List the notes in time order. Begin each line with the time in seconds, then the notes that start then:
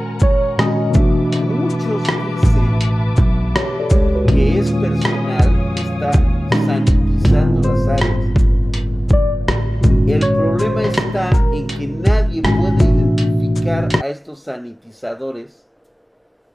Already playing: A#2 D#3 G#3 C#4 F#4 A#4 F#5 G#5 A#5
0.20 C#5, kick, shaker
0.57 A#2 D#3 G#3 C#4 D#5 G#5, cross-stick, closed hi-hat
0.62 F#4
0.91 B2 E3, shaker
0.95 A3 D4 B4 E5 A5 D6, kick
1.00 F#4
1.32 closed hi-hat
1.70 shaker
2.05 cross-stick, closed hi-hat
2.43 A1, kick, shaker
2.81 closed hi-hat
3.16 B1, kick, shaker
3.56 G4 C#5, cross-stick, closed hi-hat
3.80 A4 D5
3.90 C#2 G4 C#5, kick, shaker
4.15 F#4 B4
4.24 A#2 D#3 C#5 F5 G#5 D#6, kick, closed hi-hat
4.29 D#2 G#3 C#4
4.34 F4
4.66 shaker
5.01 cross-stick, closed hi-hat
5.39 F2, kick, shaker
5.77 closed hi-hat
6.12 D#2, kick, shaker
6.49 A#2 D#3 G#3 C#4, cross-stick, closed hi-hat
6.54 D#4
6.87 F1, kick, closed hi-hat, shaker
7.22 G1 A2 D3, kick, closed hi-hat
7.27 G3 C4
7.31 F4
7.63 C5, shaker
7.98 cross-stick, closed hi-hat
8.36 kick, shaker
8.74 closed hi-hat
9.09 kick, shaker
9.13 D5
9.48 A1, cross-stick, closed hi-hat
9.81 G#1 A#2 D#3, kick, shaker
9.86 G#3 C#4
9.90 F#4
10.21 C#5, closed hi-hat
10.59 C5, shaker
10.84 cross-stick
10.94 cross-stick, closed hi-hat
11.32 A#4, kick, shaker
11.69 closed hi-hat
12.05 kick, shaker
12.43 G#1 A#2 D#3 G#3 C#4 G#5, cross-stick, closed hi-hat
12.48 F#4
12.77 B2 E3, kick, shaker
12.81 A1 A3 D4 E5
12.86 F#4
13.18 closed hi-hat
13.56 shaker
13.90 cross-stick, closed hi-hat